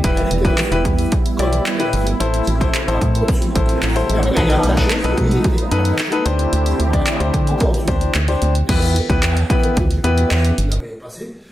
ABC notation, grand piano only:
X:1
M:4/4
L:1/16
Q:1/4=111
K:Em
V:1 name="Grand piano"
[EGB]2 z [EGB] z [EGB]3 z2 [EGd]2 z [EGB]2 z | [EAc]2 z [EAc] z [EAc]3 z2 [EAc]2 z [EAc]2 z | [^DAB]2 z [DAB] z [DAB]3 z2 [DAB]2 z [DAB] [=DGc]2- | [DGc]2 z [DGd] z [DGc]3 z2 [DGc]2 z [DGc]2 z |
[B,EGB]2 z [B,EGB]2 z [B,EGB]2 z2 [B,EGB]4 z2 |]